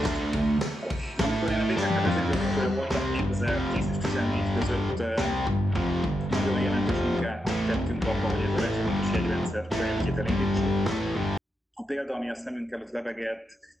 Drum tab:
CC |----------------|x---------------|----------------|----------------|
RD |x-x-x-x-x-x-----|----------------|----------------|----------------|
SD |o---o---o---o---|----o-------o---|----o-------o---|----o-------o---|
T1 |-------------o--|----------------|----------------|----------------|
T2 |--------------o-|----------------|----------------|----------------|
FT |---------------o|o-o-o-o-o-o-o-o-|o-o-o-o-o-o-o-o-|o-o-o-o-o-o-o-o-|
BD |o-o---o-o-o-----|o-----o-o-o-----|o-----o-o-o-----|o-----o-o-o-----|

CC |----------------|
RD |----------------|
SD |----o-------o---|
T1 |----------------|
T2 |----------------|
FT |o-o-o-o-o-o-o-o-|
BD |o-----o-o-o-----|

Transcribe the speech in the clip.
Amikor én a BKK vezérigazgatója voltam 2010 és 2014 között, nagyon jelentős munkát tettünk abba, hogy az elektronikus jegyrendszer projektjét elindítsuk. A példa, ami a szemünk előtt lebegett,